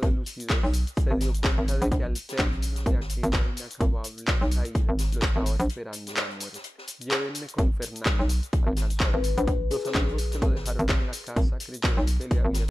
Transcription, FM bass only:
0.03 0.14 G#1 medium
0.64 0.85 B1 loud
1.11 1.56 G#1 loud
1.58 1.79 G#1 medium
1.82 1.90 A#1 medium
1.92 2.14 A#1 loud
2.39 2.84 A#1 loud
2.86 3.21 G#1 medium
3.23 3.45 G#1 loud
3.81 3.92 G#1 medium
4.41 4.63 B1 medium
4.89 5.34 G#1 medium
5.36 5.57 G#1 loud
5.60 5.68 A#1 loud
7.58 7.70 G#1 loud
8.19 8.41 B1 medium
8.67 9.12 G#1 medium
9.14 9.35 G#1 loud
9.38 9.46 A#1 medium
9.48 9.70 A#1 medium
9.95 10.40 A#1 loud
10.42 10.77 G#1 loud
10.79 11.01 G#1 loud
11.36 11.48 G#1 loud
11.97 12.19 B1 medium
12.45 12.69 G#1 loud

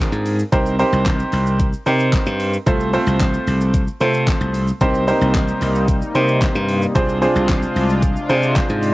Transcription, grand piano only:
0.00 0.37 C4 medium
0.00 0.37 D4 medium
0.00 0.37 F4 medium
0.00 0.37 G#4 medium
0.00 0.37 A#4 loud
0.52 0.74 C4 medium
0.52 0.74 D#4 medium
0.52 0.74 G4 medium
0.52 0.74 A#4 medium
0.52 0.74 C5 loud
0.79 1.66 C4 loud
0.79 1.66 D#4 medium
0.79 1.66 G4 medium
0.79 1.66 A#4 medium
0.79 1.66 C5 loud
1.86 2.51 C4 medium
1.86 2.51 D#4 medium
1.86 2.51 G4 medium
1.86 2.51 A#4 medium
1.86 2.52 C5 medium
2.66 2.88 A3 loud
2.66 2.88 C4 medium
2.66 2.88 F4 medium
2.66 2.88 A4 medium
2.66 2.89 C5 loud
2.93 3.80 A3 loud
2.93 3.80 C4 medium
2.93 3.80 F4 medium
2.93 3.80 A4 medium
2.93 3.80 C5 loud
4.00 4.66 A3 medium
4.00 4.66 C4 medium
4.00 4.66 F4 medium
4.00 4.66 A4 medium
4.00 4.66 C5 medium
4.81 5.03 C4 medium
4.81 5.03 D#4 medium
4.81 5.03 G4 medium
4.81 5.03 A#4 medium
4.81 5.03 C5 loud
5.07 5.94 C4 medium
5.07 5.94 D#4 medium
5.07 5.94 G4 medium
5.07 5.95 A#4 medium
5.07 5.95 C5 loud
6.15 6.80 C4 medium
6.15 6.80 D#4 medium
6.15 6.80 G4 medium
6.15 6.80 A#4 medium
6.15 6.80 C5 medium
6.95 7.17 C4 loud
6.95 7.17 D4 medium
6.95 7.17 F4 medium
6.95 7.17 G#4 medium
6.95 7.17 C5 loud
7.22 8.09 C4 loud
7.22 8.09 D4 medium
7.22 8.09 F4 medium
7.22 8.09 G#4 medium
7.22 8.09 C5 loud
8.29 8.93 C4 medium
8.29 8.93 D4 medium
8.29 8.93 F4 medium
8.29 8.93 G#4 medium
8.29 8.93 C5 medium

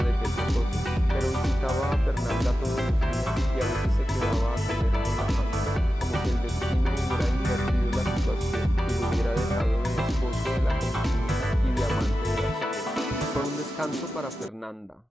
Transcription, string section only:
0.00 3.57 G3 medium
0.00 1.89 F#5 medium
0.00 1.89 D6 medium
1.93 5.73 E5 medium
3.61 5.75 A4 medium
3.61 5.75 B5 medium
5.77 11.25 G3 medium
5.77 7.67 F#5 medium
5.77 9.57 D6 medium
9.61 11.27 E5 medium
9.61 11.27 C6 medium
11.29 13.43 A4 medium
11.29 13.43 E5 medium
11.29 13.43 B5 medium
13.45 14.48 G3 medium
13.45 14.48 E4 medium
13.45 14.48 D5 medium
13.45 14.48 F#5 medium

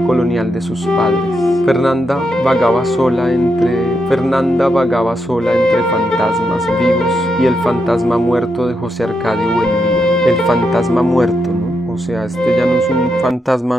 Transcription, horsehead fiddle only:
0.00 0.46 F4 medium
0.84 1.22 G4 medium
1.21 1.82 F4 medium
2.16 2.33 A#4 medium
2.32 2.44 C5 medium
2.45 2.57 C5 medium
2.55 2.69 A#4 medium
2.68 3.01 G4 medium
3.00 3.62 F4 medium
3.60 4.26 G4 medium
4.24 5.00 F4 medium
5.43 5.75 C5 medium
5.74 6.09 A#4 medium
6.11 6.69 A#4 medium
6.68 7.02 C5 medium
7.00 7.67 A#4 medium
7.66 7.85 G4 medium
7.84 8.72 F4 medium
9.02 9.29 G4 medium
9.27 9.65 A#4 medium
9.64 10.40 C5 medium
10.39 10.64 A#4 medium
10.63 10.91 G4 medium
10.89 11.76 F4 medium
12.36 12.93 C5 medium
12.91 13.08 A#4 medium
13.09 13.26 C5 medium
13.28 13.31 A#4 medium

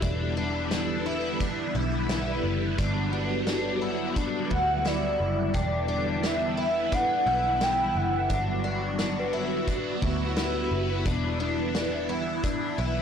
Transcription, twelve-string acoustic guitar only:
0.02 0.36 D4 medium
0.37 0.70 D4 medium
0.72 1.06 D4 medium
1.06 1.40 E4 medium
1.41 1.75 D4 medium
1.75 2.08 E4 medium
2.09 2.78 E4 medium
2.78 3.11 D4 medium
3.13 3.46 D4 medium
3.47 3.81 D4 medium
3.82 4.16 E4 medium
4.16 4.51 D4 medium
4.50 4.83 E4 medium
4.85 5.54 E4 medium
5.54 5.87 D4 medium
5.88 6.22 D4 medium
6.23 6.58 D4 medium
6.57 6.92 E4 medium
6.92 7.26 D4 medium
7.27 7.60 E4 medium
7.61 8.30 E4 medium
8.30 8.63 D4 medium
8.64 8.98 D4 medium
8.99 9.33 D4 medium
9.33 9.68 E4 medium
9.68 10.02 D4 medium
10.03 10.35 E4 medium
10.37 11.06 E4 medium
11.05 11.39 D4 medium
11.40 11.74 D4 medium
11.75 12.09 D4 medium
12.09 12.44 E4 medium
12.44 12.78 D4 medium
12.78 13.02 E4 medium

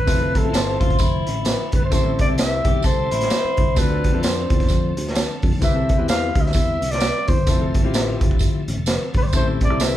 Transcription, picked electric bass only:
0.07 0.38 F1 loud
0.45 0.52 A1 medium
0.54 0.77 G1 medium
0.81 0.97 A1 medium
1.00 1.23 F1 medium
1.27 1.54 A1 medium
1.73 1.81 C2 medium
1.82 1.90 G1 loud
1.92 2.23 A1 loud
2.29 2.60 C2 medium
2.65 2.81 B1 medium
2.84 3.07 C2 medium
3.12 3.28 A1 medium
3.45 muted picked electric bass stroke soft
3.58 3.74 C2 medium
3.77 4.08 D2 loud
4.14 4.45 F2 medium
4.51 4.67 E2 medium
4.70 4.93 F2 medium
4.97 5.24 D2 medium
5.43 5.51 F2 medium
5.53 5.61 B1 medium
5.62 5.93 C2 loud
5.99 6.30 E2 medium
6.36 6.52 D2 medium
6.55 6.78 E2 loud
6.82 7.09 C2 medium
7.29 7.37 E2 medium
7.37 7.46 G1 medium
7.47 7.84 F1 loud
7.84 8.15 A1 medium
8.21 8.49 G1 medium
8.68 8.76 A1 medium
8.78 8.97 F1 medium
9.15 9.22 A1 medium
9.24 9.32 G1 medium
9.34 9.70 A1 loud
9.70 9.96 C2 medium

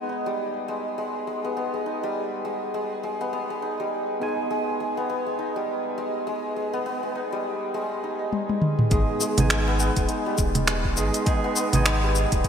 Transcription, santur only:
0.00 0.67 G#3 medium
0.00 1.44 B3 medium
0.09 1.86 D#4 medium
0.26 2.02 G3 medium
0.68 0.97 G#3 medium
0.98 1.26 G#3 medium
1.27 1.73 G#3 medium
1.44 1.56 B3 medium
1.57 3.20 B3 medium
1.74 2.44 G#3 medium
1.86 3.62 D#4 medium
2.03 3.79 G3 loud
2.45 2.73 G#3 medium
2.74 3.02 G#3 medium
3.03 3.49 G#3 medium
3.21 3.33 B3 medium
3.33 4.97 B3 medium
3.50 4.20 G#3 medium
3.62 5.38 D#4 medium
3.80 5.55 G3 medium
4.21 4.49 G#3 medium
4.50 4.79 G#3 medium
4.80 5.25 G#3 medium
4.97 5.09 B3 medium
5.10 6.73 B3 medium
5.26 5.97 G#3 medium
5.39 7.15 D#4 medium
5.56 7.31 G3 medium
5.98 6.26 G#3 medium
6.27 6.55 G#3 medium
6.56 7.02 G#3 medium
6.73 6.85 B3 loud
6.86 9.67 B3 medium
7.03 7.73 G#3 medium
7.15 8.03 D#4 medium
7.32 8.97 G3 medium
7.74 8.91 G#3 medium
8.04 10.09 D#4 medium
8.92 9.20 G#3 medium
9.21 9.49 G#3 loud
9.50 9.96 G#3 medium
9.68 9.79 B3 loud
9.80 11.44 B3 loud
9.97 10.67 G#3 medium
10.09 11.86 D#4 medium
10.26 12.02 G3 loud
10.68 10.96 G#3 loud
10.97 11.26 G#3 loud
11.27 11.72 G#3 medium
11.44 11.56 B3 loud
11.57 12.48 B3 loud
11.74 12.44 G#3 medium
11.86 12.48 D#4 medium
12.03 12.48 G3 loud
12.45 12.48 G#3 loud

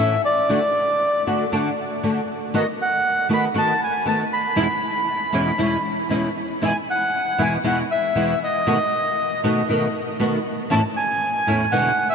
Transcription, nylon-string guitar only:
0.00 0.14 A2 medium
0.00 0.14 E3 medium
0.00 0.14 A3 medium
0.00 0.14 C#4 medium
0.00 0.14 E4 medium
0.49 0.58 D3 medium
0.49 0.58 A3 medium
0.49 0.58 D4 medium
0.49 0.58 F#4 medium
1.27 1.43 D3 medium
1.27 1.43 A3 medium
1.27 1.43 D4 medium
1.27 1.43 F#4 medium
1.52 1.69 D3 medium
1.52 1.69 A3 medium
1.52 1.69 D4 medium
1.52 1.69 F#4 medium
2.03 2.20 D3 medium
2.03 2.20 A3 medium
2.03 2.20 D4 medium
2.03 2.20 F#4 medium
2.54 2.63 D#3 medium
2.54 2.63 A3 medium
2.54 2.63 B3 medium
2.54 2.63 F#4 medium
3.29 3.46 D#3 medium
3.29 3.46 A3 medium
3.29 3.46 B3 medium
3.29 3.47 F#4 medium
3.54 3.72 D#3 medium
3.54 3.72 A3 medium
3.54 3.72 B3 medium
3.54 3.72 F#4 medium
4.05 4.22 D#3 medium
4.05 4.23 A3 medium
4.05 4.23 B3 medium
4.05 4.23 F#4 medium
4.56 4.65 E2 medium
4.56 4.66 B2 medium
4.56 4.65 E3 medium
4.56 4.66 G#3 medium
4.56 4.66 C#4 medium
4.56 4.66 E4 medium
5.33 5.50 E2 medium
5.33 5.50 B2 medium
5.33 5.50 E3 medium
5.33 5.50 G#3 medium
5.33 5.50 C#4 medium
5.33 5.50 E4 medium
5.58 5.76 E2 medium
5.58 5.76 B2 medium
5.58 5.76 E3 medium
5.58 5.76 G#3 medium
5.58 5.76 C#4 medium
5.58 5.76 E4 medium
6.09 6.27 E2 medium
6.09 6.28 B2 medium
6.09 6.27 E3 medium
6.09 6.28 G#3 medium
6.09 6.28 C#4 medium
6.09 6.28 E4 medium
6.62 6.71 E2 medium
6.62 6.71 B2 medium
6.62 6.71 E3 medium
6.62 6.71 G#3 medium
6.62 6.71 B3 medium
6.62 6.71 E4 medium
7.38 7.56 E2 medium
7.38 7.56 B2 medium
7.38 7.56 E3 medium
7.38 7.56 G#3 medium
7.38 7.56 B3 medium
7.38 7.56 E4 medium
7.64 7.81 E2 medium
7.64 7.81 B2 medium
7.64 7.81 E3 medium
7.64 7.81 G#3 medium
7.64 7.82 B3 medium
7.64 7.82 E4 medium
8.15 8.33 E2 medium
8.15 8.33 B2 medium
8.15 8.33 E3 medium
8.15 8.33 G#3 medium
8.15 8.33 B3 medium
8.15 8.33 E4 medium
8.67 8.76 B2 medium
8.67 8.76 D#3 medium
8.67 8.76 A3 medium
8.67 8.76 B3 medium
8.67 8.76 F#4 medium
9.44 9.61 B2 medium
9.44 9.61 D#3 medium
9.44 9.61 A3 medium
9.44 9.61 B3 medium
9.44 9.61 F#4 medium
9.69 9.86 B2 medium
9.69 9.86 D#3 medium
9.69 9.86 A3 medium
9.69 9.87 B3 medium
9.69 9.87 F#4 medium
10.20 10.37 B2 medium
10.20 10.37 D#3 medium
10.20 10.37 A3 medium
10.20 10.37 B3 medium
10.20 10.37 F#4 medium
10.70 10.80 E2 medium
10.70 10.80 A2 medium
10.70 10.80 E3 medium
10.70 10.80 A3 medium
10.70 10.80 C#4 medium
10.70 10.80 E4 medium
11.47 11.64 E2 medium
11.47 11.64 A2 medium
11.47 11.64 E3 medium
11.47 11.65 A3 medium
11.47 11.64 C#4 medium
11.47 11.65 E4 medium
11.72 11.89 E2 medium
11.72 11.89 B2 medium
11.72 11.90 D3 medium
11.72 11.89 G#3 medium
11.72 11.90 B3 medium
11.72 11.90 E4 medium

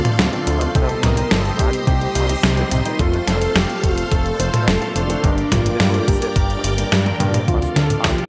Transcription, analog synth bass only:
0.19 0.29 D2 medium
0.47 0.67 D2 medium
0.75 0.95 C2 medium
1.03 1.23 C2 medium
1.31 1.51 G1 medium
1.59 1.69 C2 medium
1.87 2.08 C2 loud
2.15 2.36 C2 medium
2.43 2.64 C2 loud
2.71 2.81 C2 medium
2.99 3.20 F1 loud
3.27 3.48 F1 medium
3.55 3.66 F1 loud
3.83 4.04 F1 medium
4.12 4.32 F1 medium
4.39 4.50 F1 loud
4.68 4.78 F1 medium
4.96 5.16 F1 medium
5.24 5.44 G1 medium
5.52 5.72 G1 medium
5.80 6.00 G2 medium
6.08 6.18 G1 medium
6.36 6.56 G1 loud
6.64 6.84 G1 loud
6.92 7.12 G2 loud
7.20 7.40 G2 loud
7.48 7.68 D2 loud
7.76 7.96 D2 medium
8.04 8.14 D2 loud

